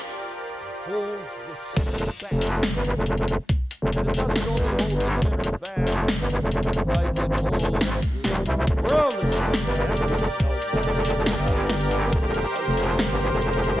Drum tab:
CC |--------------------------------|x-------------------------------|--------------------------------|--------------------------------|
HH |--------------------------------|x---x---x---ox--x---x---x-x-x---|x---x---x---ox--x---x---x-x-x---|x---x---x---ox--x---x---x-x-x---|
SD |--------------------------------|----------------o---------------|----------------o-------o-------|----------------o---------------|
BD |--------------------------------|o-------------------------------|o-------------------o-----------|o-------------------------------|

CC |--------------------------------|--------------------------------|--------------------------------|--------------------------------|
HH |x---x---x---ox--x---x---x-x-x---|x---x---x---ox--x---x---x-x-x---|x---x---x---ox--x---x---x-x-x---|x---x---x---ox--x---x---x-x-x---|
SD |----------------o-------o-------|----------------o---------------|----------------o-------o-------|----------------o---------------|
BD |o-------------------o-----------|o-------------------------------|o-------------------o-----------|o-------------------------------|